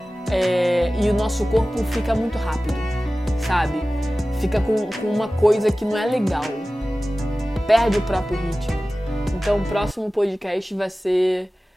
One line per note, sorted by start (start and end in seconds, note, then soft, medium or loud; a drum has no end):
0.00 0.25 F#3 medium
0.00 9.91 B4 medium
0.00 5.65 C#5 medium
0.00 0.82 E5 loud
0.00 5.65 F#5 medium
0.00 2.66 B5 medium
0.00 9.91 B5 medium
0.06 1.19 B3 medium
0.26 0.42 B3 medium
0.26 0.36 B4 medium
0.26 kick loud
0.26 closed hi-hat soft
0.26 cabasa medium
0.43 0.80 B2 medium
0.43 clap loud
0.43 closed hi-hat medium
0.43 cabasa medium
0.64 cabasa soft
0.81 1.64 B1 loud
0.81 1.01 C#4 medium
0.81 1.01 E5 loud
1.02 1.17 B2 medium
1.02 closed hi-hat soft
1.02 cabasa medium
1.18 1.38 B2 medium
1.18 1.58 C#4 loud
1.18 1.30 B4 medium
1.18 closed hi-hat medium
1.18 cabasa medium
1.40 1.56 D3 medium
1.40 closed hi-hat soft
1.40 cabasa soft
1.56 1.76 B2 loud
1.56 2.33 D4 loud
1.56 kick loud
1.77 2.21 B1 medium
1.77 2.13 F#3 medium
1.77 1.93 E5 loud
1.77 closed hi-hat soft
1.77 cabasa medium
1.93 clap loud
1.93 closed hi-hat medium
1.93 cabasa medium
2.14 2.30 B3 loud
2.14 2.24 B4 medium
2.14 kick medium
2.14 cabasa soft
2.31 3.71 B1 medium
2.31 2.68 B2 medium
2.31 2.67 E4 medium
2.52 closed hi-hat soft
2.52 cabasa medium
2.68 2.89 C#4 medium
2.68 3.07 F#4 loud
2.68 2.89 E5 loud
2.68 5.66 A5 medium
2.68 kick loud
2.68 closed hi-hat medium
2.68 cabasa medium
2.90 3.05 B2 loud
2.90 cabasa soft
3.06 3.26 B2 medium
3.06 3.45 D4 loud
3.06 3.19 B4 medium
3.27 3.43 D3 medium
3.27 kick loud
3.27 closed hi-hat soft
3.27 cabasa medium
3.44 3.63 B2 loud
3.44 3.83 E4 loud
3.44 clap loud
3.44 closed hi-hat soft
3.44 cabasa medium
3.65 4.01 F#3 medium
3.65 3.80 E5 loud
3.65 cabasa soft
3.81 4.64 B1 loud
3.81 4.21 D4 loud
4.03 4.17 B3 medium
4.03 4.12 B4 medium
4.03 closed hi-hat soft
4.03 cabasa medium
4.19 4.38 B2 medium
4.19 4.94 C#4 loud
4.19 kick medium
4.19 closed hi-hat soft
4.19 cabasa medium
4.40 closed hi-hat soft
4.40 cabasa soft
4.56 4.76 C#3 medium
4.56 4.76 B4 medium
4.56 kick loud
4.77 closed hi-hat soft
4.77 cabasa medium
4.93 5.48 B3 medium
4.93 5.13 D4 medium
4.93 5.14 D5 medium
4.93 clap medium
4.93 closed hi-hat soft
4.93 cabasa medium
5.15 5.30 C#3 medium
5.15 cabasa soft
5.31 5.44 E2 medium
5.31 5.50 B2 medium
5.52 5.62 C#3 medium
5.52 5.68 E5 medium
5.52 closed hi-hat soft
5.52 cabasa medium
5.68 9.91 D3 medium
5.68 9.91 B4 medium
5.68 9.91 B5 loud
5.68 kick loud
5.68 closed hi-hat medium
5.68 cabasa medium
5.79 closed hi-hat soft
5.90 6.05 D4 loud
5.90 5.99 B4 medium
5.90 cabasa soft
6.07 6.42 B2 medium
6.07 7.20 C#4 loud
6.27 kick loud
6.27 closed hi-hat soft
6.27 cabasa medium
6.44 6.64 G4 medium
6.44 6.64 E5 loud
6.44 clap loud
6.44 closed hi-hat medium
6.44 cabasa medium
6.65 6.80 B2 medium
6.65 cabasa soft
6.81 7.64 G1 loud
6.81 7.00 B2 medium
6.81 6.94 B4 medium
7.02 7.18 G3 medium
7.02 closed hi-hat soft
7.02 cabasa medium
7.18 7.38 B2 loud
7.18 7.57 D4 loud
7.18 closed hi-hat medium
7.18 cabasa medium
7.39 7.75 B3 medium
7.39 7.56 E5 loud
7.39 closed hi-hat soft
7.39 cabasa soft
7.56 8.31 E4 loud
7.56 kick loud
7.77 8.20 G1 medium
7.77 7.92 D4 loud
7.77 7.87 B4 medium
7.77 closed hi-hat soft
7.77 cabasa medium
7.94 8.29 B2 medium
7.94 clap loud
7.94 closed hi-hat medium
7.94 cabasa medium
8.15 kick medium
8.15 cabasa soft
8.31 9.70 G1 medium
8.31 8.49 F#4 loud
8.31 8.51 G4 medium
8.31 8.52 E5 loud
8.52 8.67 B2 loud
8.52 closed hi-hat soft
8.52 cabasa medium
8.69 8.88 B2 medium
8.69 8.86 G4 loud
8.69 8.81 B4 medium
8.69 kick loud
8.69 closed hi-hat medium
8.69 cabasa medium
8.90 9.05 G3 medium
8.90 closed hi-hat soft
8.90 cabasa soft
9.07 9.25 B2 loud
9.07 9.41 D4 loud
9.27 9.63 B3 medium
9.27 9.43 E5 loud
9.27 kick loud
9.27 closed hi-hat soft
9.27 cabasa medium
9.44 9.83 E4 loud
9.44 clap medium
9.44 closed hi-hat medium
9.44 cabasa medium
9.65 9.80 D4 medium
9.65 9.74 B4 medium
9.65 cabasa soft
9.81 9.91 G1 loud
9.81 9.91 B2 medium
9.81 9.91 D4 loud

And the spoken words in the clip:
é, e o nosso corpo fica muito rápido, sabe? Fica com, com uma coisa que não é legal, perde o próprio ritmo. Então, o próximo podcast vai ser